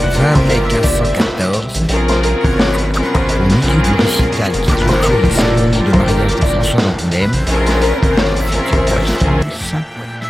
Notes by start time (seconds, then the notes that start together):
Already playing: F1 D5
0.13 A#3 D4 F4 G4 A#4, closed hi-hat
0.35 G1 C5, kick, closed hi-hat
0.49 A#4, closed hi-hat
0.70 closed hi-hat
0.83 G1 D5, kick, closed hi-hat
1.05 closed hi-hat
1.20 snare
1.40 closed hi-hat
1.53 closed hi-hat
1.74 A1, closed hi-hat
1.89 A#1 C4 C#4 F4 G#4 A#4, closed hi-hat
2.08 C5, snare, closed hi-hat
2.23 A#4, closed hi-hat
2.45 G#1, kick, closed hi-hat
2.58 C#5, snare
2.78 closed hi-hat
2.93 C4 C#4 F4 G#4 A#4, closed hi-hat
3.14 G#1 C5, kick, closed hi-hat
3.29 closed hi-hat
3.50 snare, closed hi-hat
3.62 A#1 C4 C#4 F4 G#4 A#4, closed hi-hat
3.84 closed hi-hat
3.98 A#4, snare
4.19 kick, closed hi-hat
4.32 closed hi-hat
4.54 F1, closed hi-hat
4.67 G1 A#3 D4 F4 G4 A#4, kick, closed hi-hat
4.88 C5, snare, closed hi-hat
5.03 A#4, closed hi-hat
5.24 F1, kick, closed hi-hat
5.38 D5, snare
5.57 closed hi-hat
5.72 A#3 D4 F4 G4 A#4, closed hi-hat
5.93 G1 C5, kick, closed hi-hat
6.08 A#4, closed hi-hat
6.29 closed hi-hat
6.41 G1 D5, kick, closed hi-hat
6.63 closed hi-hat
6.78 snare
6.98 closed hi-hat
7.11 closed hi-hat
7.33 A1, closed hi-hat
7.47 A#1 C4 C#4 F4 G#4 A#4, closed hi-hat
7.66 C5, snare, closed hi-hat
7.82 A#4, closed hi-hat
8.03 G#1, kick, closed hi-hat
8.17 C#5, snare
8.36 closed hi-hat
8.51 C4 C#4 F4 G#4 A#4, closed hi-hat
8.72 G#1 C5, kick, closed hi-hat
8.87 closed hi-hat
9.08 snare, closed hi-hat
9.20 A#1 C4 C#4 F4 G#4 A#4, kick, closed hi-hat